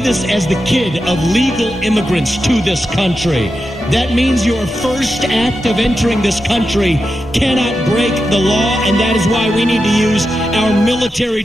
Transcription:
X:1
M:4/4
L:1/8
Q:1/4=65
K:Bdor
V:1 name="Violin section"
B2 g2 f3 e | d2 f4- f z | d2 b2 a2 g2 |]
V:2 name="Violin section"
[Bd] [Bd] [Bd] [Bd] [Ge] [Ge] [Ge] [Ge] | [Fd] [Fd] [Fd] [Fd] [Ae] [Ae] [Ae] [Ae] | [Bd]2 [Bd]2 B4 |]
V:3 name="Viola section"
[DF] [DF] [DF] [DF] [CE] [CE] [CE] [CE] | [A,F] [A,F] [A,F] [A,F] [CE] [CE] [CE] [CE] | [B,F]2 [B,F]2 [B,E]4 |]
V:4 name="Grand piano" clef=bass
B,,, F,, D B C,, G,, E G | D,, A,, D F C,, C, E A | D,, D, F B E,, B,, E B |]
V:5 name="Cello section" clef=bass
B,,2 B,,2 C,,2 C,,2 | D,,2 D,,2 C,,2 C,,2 | D,,4 E,,4 |]
V:6 name="Double bass section" clef=bass
B,,,2 B,,,2 C,,2 C,,2 | D,,2 D,,2 C,,2 C,,2 | D,,4 E,,,4 |]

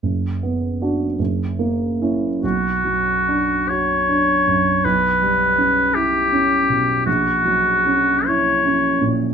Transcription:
X:1
M:6/8
L:1/8
Q:3/8=52
K:Bm
V:1 name="Oboe"
z6 | F3 c3 | B3 G3 | F3 c2 z |]
V:2 name="Grand piano"
F,,, B, [DF] F,,, ^A, [CE] | B,,, F, D F D F,, | B,,, G, C E C B,, | ^A,,, F, C E C ^A,, |]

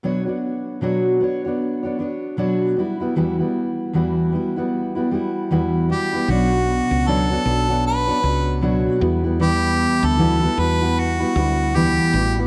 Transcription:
X:1
M:4/4
L:1/16
Q:"Swing 16ths" 1/4=77
K:Bm
V:1 name="Harmonica"
z16 | z12 z2 G2 | F4 A4 B4 z4 | G3 A3 B2 F4 G3 z |]
V:2 name="Steel-string acoustic guitar"
[B,,F,B,DFc] [B,DFc]3 [B,,F,B,DFc]2 [B,DFc] [B,DFc]2 [B,DFc] [B,DFc]2 [B,,F,B,DFc]2 [G,B,EF] [G,B,EF] | [E,,E,G,B,EF] [G,B,EF]3 [E,,E,G,B,EF]2 [G,B,EF] [G,B,EF]2 [G,B,EF] [G,B,EF]2 [E,,E,G,B,EF]2 [G,B,EF] [G,B,EF] | [B,,F,B,DFc]4 [B,,F,B,DFc] [B,DFc] [B,DFc] [B,DFc]2 [B,DFc] [B,DFc]2 [B,,F,B,DFc]2 [G,B,EF] [G,B,EF] | [E,,E,G,B,E]4 [E,,E,G,B,EF] [G,B,EF] [G,B,EF] [G,B,EF]2 [G,B,EF] [G,B,EF]2 [E,,E,G,B,E]2 [G,B,EF] [G,B,EF] |]
V:3 name="Fretless electric bass" clef=bass
z16 | z16 | B,,,3 C,,3 B,,,4 C,,4 E,,2- | E,,3 D,,3 E,,4 D,,4 A,,,2 |]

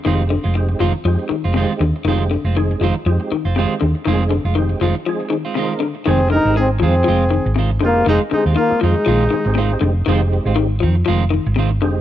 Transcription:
X:1
M:4/4
L:1/16
Q:"Swing 16ths" 1/4=120
K:Fdor
V:1 name="Trumpet"
z16 | z16 | z16 | A2 B2 A2 A6 z2 F2 |
E2 E2 F2 E8 z2 | z16 |]
V:2 name="Tonewheel organ"
[A,CEG]2 z2 [A,CEG]2 z2 [A,CEG]2 z2 [A,CEG]2 z2 | [A,CEG]2 z2 [A,CEA]2 z2 [A,CEG]2 z2 [A,CEG]2 z2 | [A,CEA]2 z2 [A,CEG]2 z2 [A,CEA]2 z2 [A,CEB]2 z2 | [A,CEG]4- [A,CEG] z8 z [A,CEG]2 |
z2 [A,CEG]2 z [A,CEF]2 z2 [A,CEG] [A,CEG] [A,CEG] z [A,CEG]2 z | [A,CEG]4- [A,CEG] z8 z [A,CEG]2 |]
V:3 name="Clean electric guitar"
[E,A,CF] z2 [A,CF] z2 [E,A,CF] z4 [A,CF] [E,A,CF] z3 | [E,A,CF] z2 [A,CF] z2 [E,A,CF] z4 [CF] [E,A,CF] z3 | [E,A,CF] z2 [A,F] z2 [E,A,CF] z4 [A,CF] [E,A,CF] z3 | [E,A,C] z2 [A,C] z2 [E,A,CF] z [A,CF] z3 [E,A,CF] z3 |
[E,A,CF] z2 [A,CF] z2 [E,A,CF] z [E,A,CF] z3 [E,A,CF] z3 | [E,A,CF] z2 [A,CF] z2 [E,C] z [E,A,CF] z3 [E,A,CF] z3 |]
V:4 name="Trombone"
z16 | z16 | z16 | C2 E2 C2 C6 z2 B,2 |
A,2 A,2 B,2 A,8 z2 | z16 |]
V:5 name="Clean electric guitar" clef=bass
E,2 D,2 z2 F,2 F,2 E,2 C,2 D,2 | E,2 D,2 E,2 F,2 F,2 E,2 C,2 D,2 | E,2 D,2 E,2 F,2 F,2 E,2 C,2 D,2 | E,2 D,2 E,2 F,2 F,2 E,2 C,2 D,2 |
E,2 D,2 E,2 F,2 F,2 E,2 C,2 D,2 | E,2 z2 E,2 F,2 F,2 E,2 C,2 D,2 |]
V:6 name="Fingered electric bass" clef=bass
F,,,3 F,,,3 F,,, z F,, z2 F,,,2 z E,, z | F,,,3 F,,,3 F,,, z F,, z2 F,,,2 z E,, z | F,,,3 F,,,3 F,,, z8 z | F,,,3 A,,,3 F,,2 F,,,3 A,,,3 F,,,2 |
F,,, z2 E,, z2 F,, z B,,,2 z A,,,3 F,,,2 | F,,,3 A,,,3 F,,2 F,,,3 A,,,3 F,,,2 |]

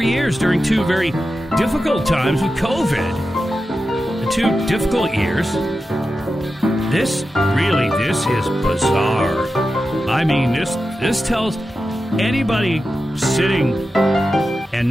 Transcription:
X:1
M:2/4
L:1/16
Q:1/4=82
K:F
V:1 name="Upright piano"
g6 z2 | [ec'e']2 [dd'] [cc']2 [Aa]2 [Bb]- | [Bb]2 [cc'] [Aa]2 [Bb]2 [cc'] | [Geg]3 [Aea]4- [Aea]- |
[Aea]6 z2 | [fd'f']2 [ee'] [dd']2 [=B=b]2 [cc'] | [Bgb]2 [dd'] [cc'] [dd'] [cc']2 [Gg] | [Fcf]8- |
[Fcf]4 z4 | [K:C] z4 [Gce] f g2 |]
V:2 name="Upright piano" clef=bass
[C,E]2 [D,,D,]2 [F,,F,]2 [E,,E,]2 | [F,,,F,,]2 [F,A,C]2 [C,,C,]2 [F,A,C]2 | [F,,,F,,]2 [F,A,C]2 [C,,C,]2 [F,A,C]2 | [A,,,A,,]2 [E,G,^C]2 [E,,,E,,]2 [E,G,C]2 |
[D,,,D,,]2 [D,^F,C]2 [A,,,A,,]2 [D,F,C]2 | [G,,,G,,]2 [D,G,=B,]2 [D,,,D,,]2 [D,G,B,]2 | [C,,C,]2 [E,G,C]2 [C,,C,]2 [E,G,C]2 | [F,,,F,,]2 [F,A,C]2 [C,,C,]2 [F,A,C]2 |
[F,,A,]2 [A,,,A,,]2 [B,,,B,,]2 [D,,D,]2 | [K:C] [C,,C,]2 [E,G,C]2 [G,,,G,,]2 [E,G,C]2 |]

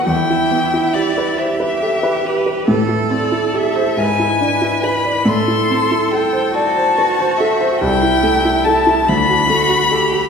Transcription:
X:1
M:6/8
L:1/16
Q:3/8=47
K:Ador
V:1 name="Violin"
g4 d2 e4 B2 | z2 d2 e2 ^g4 b2 | c'4 g2 a4 e2 | g4 a2 b6 |]
V:2 name="Cello"
E6 G6 | A6 B6 | A6 F6 | E6 D2 F2 G2 |]
V:3 name="Grand piano"
E,, E B, E G B c B A B G B | A,, E C E G c ^G,, E D E B d | A,, E C E A c d c B c A c | C,, E A, E A E D,, F A, F A F |]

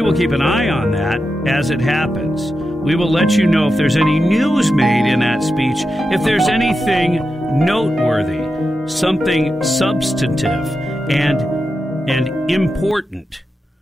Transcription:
X:1
M:4/4
L:1/16
Q:1/4=75
K:Cphr
V:1 name="Grand piano"
B2 c2 B8 z4 | c4 c'4 a6 g2 | ^f6 =f2 ^d6 B2 | c4 f4 e4 c4 |]
V:2 name="Grand piano" clef=bass
E,, F G, E,2 F G, E, B,, F G, E,2 F G, E, | A,, E C E,2 E C E, A, E C E,2 E C E, | =B,, ^D =B, ^D,2 D B, D, B, D B, D,2 D B, D, | C, E G, E,2 E G, E, G, E G, E,2 E G, E, |]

